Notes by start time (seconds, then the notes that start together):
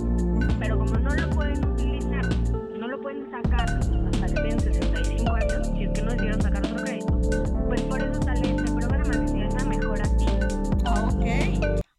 Already playing: A#1 F3 A3 C4 F4 C5 D5 A5
0.19 shaker
0.41 claves
0.49 kick, snare
0.64 shaker
0.72 G4
0.87 shaker
0.95 kick
1.09 D2, shaker
1.18 snare, claves
1.32 kick, shaker
1.41 claves
1.55 shaker
1.62 A#1 A#3 G4, kick
1.78 shaker
2.01 shaker
2.23 claves, shaker
2.31 kick, snare
2.45 shaker
2.54 A4
3.44 D1 D4 A4 C5 D5 A5, kick, impact
3.59 F5, shaker
3.67 open hi-hat, claves
3.81 kick, shaker
3.91 E4
4.13 snare, open hi-hat
4.28 shaker
4.36 D5, claves
4.50 shaker
4.58 kick, open hi-hat
4.72 G1, shaker
4.82 snare
4.96 claves, shaker
5.04 open hi-hat
5.18 shaker
5.26 D1 A3 F5, kick
5.41 D5, shaker
5.49 open hi-hat, claves
5.64 shaker
5.72 F3
5.95 open hi-hat
6.10 shaker
6.18 G3, claves
6.32 shaker
6.40 kick, open hi-hat
6.55 shaker
6.64 A3, snare
6.78 claves, shaker
6.86 open hi-hat
7.01 shaker
7.08 D1, kick
7.23 shaker
7.32 open hi-hat, claves
7.45 kick, shaker
7.54 A3 C4
7.77 snare, open hi-hat
7.91 shaker
7.99 D4, claves
8.14 shaker
8.22 kick, open hi-hat
8.36 G1, shaker
8.44 snare
8.58 claves, shaker
8.67 open hi-hat
8.81 shaker
8.90 D1 A3, kick
9.05 shaker
9.13 open hi-hat, claves
9.27 shaker
9.36 G3
9.51 shaker
9.59 open hi-hat
9.73 shaker
9.82 claves
9.96 shaker
10.04 A1, kick, open hi-hat
10.19 shaker
10.27 G3, snare
10.41 claves, shaker
10.49 D1, open hi-hat
10.65 shaker
10.72 G1 F3 G3 F4 G4 A4 A#4, kick
10.86 F5, shaker
10.96 open hi-hat, claves
11.09 kick, shaker
11.18 F3
11.41 snare, open hi-hat
11.55 shaker
11.62 D5, claves
11.77 shaker